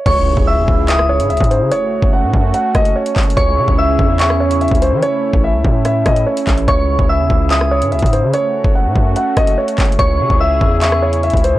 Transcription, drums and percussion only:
0.06 kick, closed hi-hat, crash
0.37 kick
0.68 kick
0.88 clap, closed hi-hat
0.99 cross-stick
1.20 closed hi-hat
1.30 closed hi-hat
1.37 kick, closed hi-hat
1.44 closed hi-hat
1.51 closed hi-hat
1.72 closed hi-hat
2.02 kick
2.33 kick
2.54 closed hi-hat
2.75 kick, cross-stick, closed hi-hat
2.85 closed hi-hat
3.06 closed hi-hat
3.16 kick, clap, closed hi-hat, open hi-hat
3.23 closed hi-hat
3.30 closed hi-hat
3.37 kick, closed hi-hat
3.68 kick
3.99 kick
4.19 clap, closed hi-hat
4.30 cross-stick
4.51 closed hi-hat
4.61 closed hi-hat
4.68 kick, closed hi-hat
4.75 closed hi-hat
4.82 closed hi-hat
5.02 closed hi-hat
5.33 kick
5.65 kick
5.85 cross-stick, closed hi-hat
6.06 kick, cross-stick, closed hi-hat
6.16 closed hi-hat
6.37 closed hi-hat
6.47 kick, clap, closed hi-hat
6.58 closed hi-hat
6.68 kick, closed hi-hat
6.99 kick
7.30 kick
7.50 clap, closed hi-hat
7.61 cross-stick
7.82 closed hi-hat
7.92 closed hi-hat
7.99 kick, closed hi-hat
8.06 closed hi-hat
8.13 closed hi-hat
8.34 closed hi-hat
8.64 kick
8.96 kick
9.16 closed hi-hat
9.37 kick, cross-stick, closed hi-hat
9.47 closed hi-hat
9.68 closed hi-hat
9.78 kick, clap, closed hi-hat, open hi-hat
9.85 closed hi-hat
9.92 closed hi-hat
9.99 kick, closed hi-hat
10.30 kick
10.61 kick
10.81 clap, closed hi-hat
10.92 cross-stick
11.13 closed hi-hat
11.23 closed hi-hat
11.30 kick, closed hi-hat
11.37 closed hi-hat
11.44 closed hi-hat

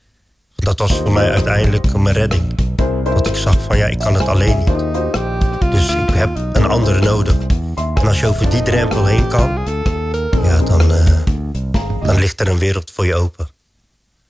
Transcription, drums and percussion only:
0.90 kick, closed hi-hat
1.17 closed hi-hat
1.37 cross-stick, closed hi-hat
1.64 kick, closed hi-hat
1.84 kick, closed hi-hat
2.12 cross-stick, closed hi-hat
2.31 cross-stick, closed hi-hat
2.59 kick, closed hi-hat
2.78 kick, closed hi-hat
3.06 closed hi-hat
3.26 cross-stick, closed hi-hat
3.53 kick, closed hi-hat
3.73 kick, closed hi-hat
4.01 closed hi-hat
4.20 cross-stick, closed hi-hat
4.47 kick, closed hi-hat
4.67 kick, closed hi-hat
4.94 closed hi-hat
5.14 cross-stick, closed hi-hat
5.41 kick, closed hi-hat
5.52 cross-stick
5.62 kick, closed hi-hat
5.89 cross-stick, closed hi-hat
6.09 kick, cross-stick, closed hi-hat
6.37 closed hi-hat
6.56 kick, closed hi-hat
6.83 closed hi-hat
7.03 cross-stick, closed hi-hat
7.29 kick, closed hi-hat
7.40 cross-stick
7.50 kick, closed hi-hat
7.78 cross-stick, closed hi-hat
7.97 kick, cross-stick, closed hi-hat
8.25 closed hi-hat
8.44 kick, closed hi-hat
8.72 closed hi-hat
8.91 cross-stick, closed hi-hat
9.18 kick, closed hi-hat
9.39 kick, closed hi-hat
9.66 cross-stick, closed hi-hat
9.86 kick, cross-stick, closed hi-hat
10.14 closed hi-hat
10.33 kick, closed hi-hat
10.60 closed hi-hat
10.80 cross-stick, closed hi-hat
11.07 kick, closed hi-hat
11.27 kick, closed hi-hat
11.55 closed hi-hat
11.74 kick, snare
11.90 mid tom
12.05 floor tom

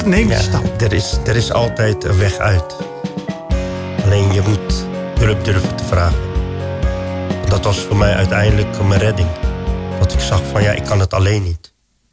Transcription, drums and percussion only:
0.17 kick, closed hi-hat
0.41 closed hi-hat
0.64 snare, closed hi-hat
0.89 closed hi-hat
1.13 kick, closed hi-hat
1.37 closed hi-hat
1.61 snare, closed hi-hat
2.80 snare
3.04 snare
3.17 snare
3.29 snare
3.51 kick, crash
3.75 closed hi-hat
3.98 snare, closed hi-hat
4.22 snare, closed hi-hat
4.46 closed hi-hat
4.69 kick, snare, closed hi-hat
4.93 closed hi-hat
5.16 kick, closed hi-hat
5.40 closed hi-hat
5.64 snare, closed hi-hat
5.88 snare, closed hi-hat
6.11 kick, snare, closed hi-hat
6.35 kick, closed hi-hat
6.59 closed hi-hat
6.82 kick, crash
7.06 closed hi-hat
7.30 snare, closed hi-hat
7.54 snare, closed hi-hat
7.78 snare, closed hi-hat
8.01 kick, closed hi-hat
8.25 closed hi-hat
8.49 kick, closed hi-hat
8.73 closed hi-hat
8.96 snare, closed hi-hat
9.20 snare, closed hi-hat
9.43 kick, snare, closed hi-hat
9.67 kick, closed hi-hat
9.91 closed hi-hat
10.14 kick, crash
10.38 closed hi-hat
10.61 snare, closed hi-hat
10.85 closed hi-hat

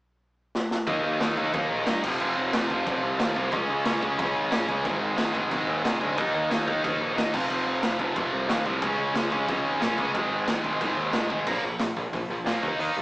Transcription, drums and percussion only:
0.55 snare
0.71 snare
0.87 kick, crash
1.21 snare, crash
1.37 kick
1.53 kick, crash
1.86 snare, crash
2.03 kick, crash
2.20 crash
2.53 snare, crash
2.70 kick
2.86 kick, crash
3.20 snare, crash
3.36 kick
3.52 kick, crash
3.85 snare, crash
4.02 kick
4.19 kick, crash
4.52 snare, crash
4.69 kick
4.85 kick, crash
5.18 snare, crash
5.35 kick
5.51 kick, crash
5.85 snare, crash
6.01 kick
6.18 kick, crash
6.51 snare, crash
6.68 kick
6.84 kick, crash
7.18 snare, crash
7.34 kick, crash
7.50 crash
7.83 snare, crash
8.00 kick
8.16 kick, crash
8.49 snare, crash
8.66 kick
8.82 kick, crash
9.15 snare, crash
9.32 kick
9.48 kick, crash
9.82 snare, crash
9.98 kick
10.15 kick, crash
10.48 snare, crash
10.64 kick
10.81 kick, crash
11.13 snare, crash
11.30 kick
11.46 kick, crash
11.79 snare, open hi-hat
11.97 kick
12.13 kick, open hi-hat
12.47 snare, open hi-hat
12.63 kick
12.80 open hi-hat

